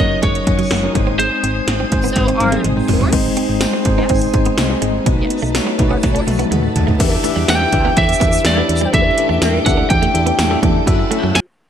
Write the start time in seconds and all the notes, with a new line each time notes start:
Already playing: C#5 F#5 D#6
0.00 F#1 F#3 C#4 D#4 A#4 D#5
0.22 F#1 G#3 C#5, kick, closed hi-hat
0.35 closed hi-hat
0.46 F#1 F#3 C#4 D#4 C#5, muted clean electric guitar stroke, kick, closed hi-hat
0.59 F#3, closed hi-hat
0.71 F#1 A#3, snare, closed hi-hat
0.83 F#3 C#4 D#4 A#4, muted clean electric guitar stroke
0.94 G#1 G#3 C4 D#4 C5 G#5, kick, closed hi-hat
1.07 C4
1.19 G#3 C5, closed hi-hat
1.31 muted clean electric guitar stroke
1.44 G#1 C4, closed hi-hat
1.68 G#1, snare, closed hi-hat
1.80 C4
1.91 G#1 G#3 C4 D#4 C5, muted clean electric guitar stroke, kick, closed hi-hat
2.04 B3
2.16 G#1, kick, snare, closed hi-hat
2.28 C4, closed hi-hat
2.40 G#1 G#3 C4 D#4 C5, muted clean electric guitar stroke, closed hi-hat, high tom
2.52 G#3, closed hi-hat, high tom
2.64 G#1, muted clean electric guitar stroke, closed hi-hat, mid tom
2.76 G#3 C4 D#4 C5
2.88 F#1 F#3, floor tom, open hi-hat
3.01 F#3, floor tom
3.12 G#1 G#3 C4 D#4 C5 G#5, kick, closed hi-hat, crash
3.37 C4, closed hi-hat
3.49 G#1, muted clean electric guitar stroke
3.61 G#3 C4 D#4 C5, snare, closed hi-hat, tambourine
3.73 C4
3.85 G#1 G#3 C4 D#4 C5, muted clean electric guitar stroke, kick, closed hi-hat
3.98 D#4
4.09 G#1 C4, kick, closed hi-hat
4.21 closed hi-hat
4.33 G#1 G#3 C4 D#4 C5, muted clean electric guitar stroke, kick, closed hi-hat
4.45 B3, closed hi-hat
4.58 C2, snare, closed hi-hat, tambourine
4.69 G#3 C4 D#4 D#5
4.82 G#1 G#3, closed hi-hat
5.06 B1 A3 B3 D#4 F#4 B4 A5, kick, closed hi-hat
5.30 muted clean electric guitar stroke, closed hi-hat
5.42 B1 A3
5.54 A3 D#4 F#4 C#5, snare, closed hi-hat, tambourine
5.67 B3
5.78 B1 A3 D#4 F#4 B4, muted clean electric guitar stroke, kick, closed hi-hat
5.91 C#4
6.03 B1, kick, snare, closed hi-hat
6.15 A3, closed hi-hat
6.27 B1 A3 D#4 F#4 A4, muted clean electric guitar stroke, closed hi-hat, high tom
6.39 B3, closed hi-hat, high tom
6.51 D#2 G#3 D#5 F#5, closed hi-hat, mid tom
6.63 muted clean electric guitar stroke
6.76 D#2 F#5 A5, closed hi-hat, floor tom
6.87 A3, floor tom
6.98 E2 E3 B3 D4 E4 G4 B4 E5 D6, kick, closed hi-hat, crash
7.03 E4
7.12 muted clean electric guitar stroke
7.24 A3 D4 E4 G4 B4 E5, closed hi-hat
7.36 E2 G3
7.48 E2 A3 G5, snare, closed hi-hat, tambourine
7.61 muted clean electric guitar stroke
7.72 D2 D4 E4 G4 B4 E5, kick, closed hi-hat
7.85 B3
7.96 E2 E3 B3 E4 E5, kick, closed hi-hat
8.09 closed hi-hat
8.20 E2 B3 D4 E4 G4 B4 E5, kick, closed hi-hat
8.33 closed hi-hat
8.45 E2 E3 B3 E4 D5, snare, closed hi-hat, tambourine
8.56 A3 D4 E4 G4 B4 E5
8.69 E2, muted clean electric guitar stroke, closed hi-hat
8.81 G3
8.92 E2 A2 E3 A3 D4 E4 G4 A4 E5 G5 D6, kick, closed hi-hat
8.97 A3
9.17 C#4 E4 G4 A4 B4, muted clean electric guitar stroke, closed hi-hat
9.23 D4
9.29 E2 A3
9.42 E2, muted clean electric guitar stroke, snare, closed hi-hat, tambourine
9.66 D2 B3 D4 E4 G4 A4 E5 F#5, kick, closed hi-hat
9.77 D4
9.90 E2 A2 E3 A3 G5, kick, closed hi-hat
10.02 A3, closed hi-hat
10.14 E2 D4 E4 G4 A4 E5, muted clean electric guitar stroke, closed hi-hat
10.26 B3, closed hi-hat
10.38 E2 A2 E3 A3, muted clean electric guitar stroke, snare, closed hi-hat, tambourine
10.50 A3 D4 E4 G4 A4 E5
10.63 E2 A3, kick, closed hi-hat
10.86 F#2 C#3 C#4 E4 F#4 A4 E5 F#5 E6, kick, closed hi-hat
10.91 F#3
10.99 muted clean electric guitar stroke
11.11 A3 C#4 E4 F#4 A4 E5, closed hi-hat
11.23 F#2 F#3
11.35 F#2 A3 A5, snare, closed hi-hat, tambourine